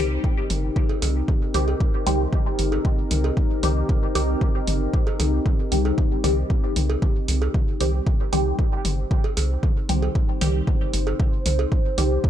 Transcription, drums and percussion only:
0.24 kick loud
0.24 high tom soft
0.50 open hi-hat medium
0.50 high tom medium
0.76 kick loud
0.76 high tom medium
0.89 cowbell medium
1.02 open hi-hat medium
1.02 high tom soft
1.02 cowbell medium
1.28 kick loud
1.28 high tom medium
1.54 open hi-hat medium
1.54 high tom medium
1.68 cowbell medium
1.80 kick loud
1.80 high tom soft
2.07 open hi-hat medium
2.07 high tom medium
2.33 kick loud
2.33 high tom medium
2.59 open hi-hat medium
2.59 high tom soft
2.72 cowbell medium
2.85 kick loud
2.85 high tom medium
3.11 open hi-hat medium
3.11 high tom medium
3.24 cowbell medium
3.37 kick loud
3.37 high tom soft
3.63 open hi-hat medium
3.63 high tom medium
3.89 kick loud
3.89 high tom medium
4.15 open hi-hat medium
4.15 high tom soft
4.41 kick loud
4.41 high tom medium
4.67 open hi-hat medium
4.67 high tom medium
4.93 kick loud
4.93 high tom soft
5.07 cowbell medium
5.20 open hi-hat medium
5.20 high tom medium
5.20 cowbell medium
5.46 kick loud
5.46 high tom medium
5.72 open hi-hat medium
5.72 high tom soft
5.85 cowbell medium
5.98 kick loud
5.98 high tom medium
6.24 open hi-hat medium
6.24 high tom medium
6.50 kick loud
6.50 high tom soft
6.76 open hi-hat medium
6.76 high tom medium
6.90 cowbell medium
7.02 kick loud
7.02 high tom medium
7.28 open hi-hat medium
7.28 high tom soft
7.42 cowbell medium
7.54 kick loud
7.54 high tom medium
7.81 open hi-hat medium
7.81 high tom soft
8.07 kick loud
8.07 high tom medium
8.33 open hi-hat medium
8.33 high tom medium
8.59 kick loud
8.59 high tom soft
8.85 open hi-hat medium
8.85 high tom medium
9.11 kick loud
9.11 high tom medium
9.24 cowbell medium
9.37 open hi-hat medium
9.37 high tom soft
9.37 cowbell medium
9.63 kick loud
9.63 high tom medium
9.89 open hi-hat medium
9.89 high tom medium
10.02 cowbell medium
10.15 kick loud
10.15 high tom soft
10.41 open hi-hat medium
10.41 high tom medium
10.67 kick loud
10.67 high tom medium
10.94 open hi-hat medium
10.94 high tom soft
11.07 cowbell medium
11.20 kick loud
11.20 high tom medium
11.46 open hi-hat medium
11.46 high tom medium
11.59 cowbell medium
11.72 kick loud
11.72 high tom soft
11.98 open hi-hat medium
11.98 high tom medium
12.24 kick loud
12.24 high tom medium

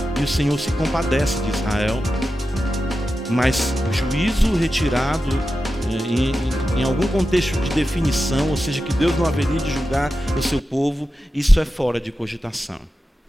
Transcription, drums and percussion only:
0.16 snare loud
0.16 closed hi-hat medium
0.25 snare soft
0.25 closed hi-hat soft
0.33 kick medium
0.33 closed hi-hat medium
0.33 cabasa medium
0.42 closed hi-hat soft
0.42 cabasa soft
0.51 closed hi-hat medium
0.60 closed hi-hat soft
0.67 kick loud
0.67 snare medium
0.67 closed hi-hat medium
0.67 cabasa medium
0.77 snare medium
0.85 snare loud
0.85 closed hi-hat medium
0.94 snare soft
1.02 snare soft
1.02 closed hi-hat medium
1.02 open hi-hat medium
1.02 cabasa medium
1.11 snare soft
1.19 kick loud
1.19 closed hi-hat medium
1.28 snare soft
1.36 closed hi-hat medium
1.36 cabasa medium
1.53 snare loud
1.53 closed hi-hat medium
1.62 snare soft
1.62 closed hi-hat soft
1.70 kick medium
1.70 snare soft
1.70 closed hi-hat medium
1.70 cabasa medium
1.80 cabasa soft
1.88 snare soft
1.88 closed hi-hat medium
2.04 kick loud
2.04 closed hi-hat medium
2.04 cabasa medium
2.14 snare medium
2.14 snare soft
2.22 snare loud
2.22 closed hi-hat medium
2.30 snare medium
2.39 closed hi-hat medium
2.39 open hi-hat medium
2.39 cabasa medium
2.48 closed hi-hat soft
2.56 kick loud
2.56 closed hi-hat medium
2.65 snare soft
2.73 closed hi-hat medium
2.73 cabasa medium
2.90 snare loud
2.90 closed hi-hat medium
3.00 snare soft
3.00 closed hi-hat soft
3.08 kick medium
3.08 closed hi-hat medium
3.08 cabasa medium
3.17 closed hi-hat soft
3.17 cabasa soft
3.25 closed hi-hat medium
3.42 kick loud
3.42 snare medium
3.42 closed hi-hat medium
3.42 cabasa medium
3.52 snare soft
3.59 snare loud
3.59 closed hi-hat medium
3.68 snare soft
3.77 snare soft
3.77 closed hi-hat medium
3.77 open hi-hat medium
3.77 cabasa medium
3.85 snare soft
3.93 kick loud
3.93 closed hi-hat loud
4.03 snare soft
4.11 closed hi-hat medium
4.11 cabasa medium
4.27 snare loud
4.27 closed hi-hat medium
4.36 snare soft
4.36 closed hi-hat soft
4.44 kick medium
4.44 snare loud
4.44 snare soft
4.44 closed hi-hat medium
4.44 cabasa medium
4.53 snare loud
4.53 closed hi-hat medium
4.53 cabasa soft
4.62 snare soft
4.62 closed hi-hat medium
4.79 kick loud
4.79 closed hi-hat medium
4.79 cabasa medium
4.88 snare medium
4.88 snare soft
4.96 snare loud
4.96 closed hi-hat medium
5.05 snare medium
5.14 closed hi-hat medium
5.14 open hi-hat medium
5.14 cabasa medium
5.22 closed hi-hat soft
5.30 kick loud
5.30 closed hi-hat medium
5.30 closed hi-hat loud
5.40 snare soft
5.48 closed hi-hat medium
5.48 cabasa medium
5.65 snare loud
5.65 closed hi-hat medium
5.65 closed hi-hat loud
5.74 snare medium
5.74 closed hi-hat soft
5.81 kick medium
5.81 closed hi-hat medium
5.81 cabasa medium
5.91 closed hi-hat soft
5.91 cabasa soft
5.99 closed hi-hat medium
6.08 closed hi-hat soft
6.17 kick loud
6.17 closed hi-hat medium
6.17 cabasa medium
6.26 cabasa soft
6.33 snare loud
6.33 closed hi-hat medium
6.43 kick medium
6.43 snare soft
6.43 closed hi-hat soft
6.51 snare soft
6.51 closed hi-hat medium
6.51 open hi-hat medium
6.51 cabasa medium
6.60 snare soft
6.60 closed hi-hat soft
6.68 kick loud
6.68 closed hi-hat medium
6.68 closed hi-hat loud
6.77 snare soft
6.85 closed hi-hat medium
6.85 cabasa medium
7.01 snare loud
7.01 closed hi-hat medium
7.01 closed hi-hat loud
7.11 snare soft
7.11 closed hi-hat soft
7.19 kick medium
7.19 snare soft
7.19 closed hi-hat medium
7.19 cabasa medium
7.28 cabasa soft
7.37 snare soft
7.37 closed hi-hat loud
7.37 closed hi-hat medium
7.54 kick loud
7.54 closed hi-hat medium
7.54 cabasa medium
7.62 snare medium
7.62 snare soft
7.70 snare loud
7.70 closed hi-hat medium
7.80 snare soft
7.87 closed hi-hat medium
7.87 open hi-hat medium
7.87 cabasa medium
7.97 closed hi-hat soft
8.05 kick loud
8.05 closed hi-hat medium
8.13 snare soft
8.22 closed hi-hat medium
8.22 cabasa medium
8.39 snare loud
8.39 closed hi-hat medium
8.47 snare medium
8.47 closed hi-hat soft
8.56 kick medium
8.56 closed hi-hat medium
8.56 cabasa medium
8.65 closed hi-hat soft
8.65 cabasa soft
8.73 closed hi-hat medium
8.73 closed hi-hat loud
8.90 kick loud
8.90 snare medium
8.90 closed hi-hat medium
8.90 cabasa medium
9.00 snare medium
9.08 snare loud
9.08 closed hi-hat loud
9.08 closed hi-hat medium
9.17 snare soft
9.25 snare soft
9.25 closed hi-hat medium
9.25 open hi-hat medium
9.25 cabasa medium
9.34 snare soft
9.42 kick loud
9.42 closed hi-hat medium
9.51 snare soft
9.59 closed hi-hat medium
9.59 cabasa medium
9.76 snare loud
9.76 closed hi-hat medium
9.85 snare soft
9.85 closed hi-hat soft
9.93 kick medium
9.93 snare soft
9.93 closed hi-hat medium
9.93 cabasa medium
10.03 cabasa soft
10.11 snare soft
10.11 closed hi-hat medium
10.28 kick loud
10.28 closed hi-hat medium
10.28 cabasa medium
10.37 snare medium
10.37 snare soft
10.45 snare loud
10.45 closed hi-hat medium
10.54 snare medium

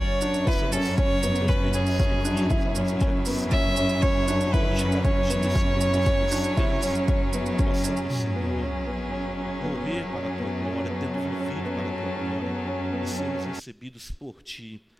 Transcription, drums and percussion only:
0.21 shaker medium
0.34 shaker soft
0.47 kick medium
0.47 shaker soft
0.72 shaker medium
0.85 shaker soft
0.98 kick loud
0.98 shaker soft
1.23 shaker medium
1.35 shaker soft
1.48 kick loud
1.48 shaker soft
1.73 shaker medium
1.86 shaker soft
1.99 kick loud
1.99 shaker soft
2.25 shaker medium
2.37 shaker soft
2.50 kick medium
2.50 shaker soft
2.75 shaker medium
2.88 shaker soft
3.00 kick medium
3.00 shaker soft
3.25 shaker medium
3.38 shaker soft
3.51 kick medium
3.51 shaker soft
3.76 shaker medium
3.89 shaker soft
4.02 kick medium
4.02 shaker soft
4.28 shaker medium
4.41 shaker soft
4.54 kick medium
4.54 shaker soft
4.79 shaker medium
4.92 shaker soft
5.05 kick loud
5.05 shaker soft
5.30 shaker medium
5.43 shaker soft
5.55 kick loud
5.55 shaker soft
5.81 shaker medium
5.94 shaker soft
6.06 kick medium
6.06 shaker soft
6.32 shaker medium
6.44 shaker soft
6.57 kick medium
6.57 shaker soft
6.83 shaker medium
6.95 shaker soft
7.08 kick loud
7.08 shaker soft
7.33 shaker medium
7.46 shaker soft
7.59 kick medium
7.59 shaker soft
7.84 shaker medium
7.97 shaker soft

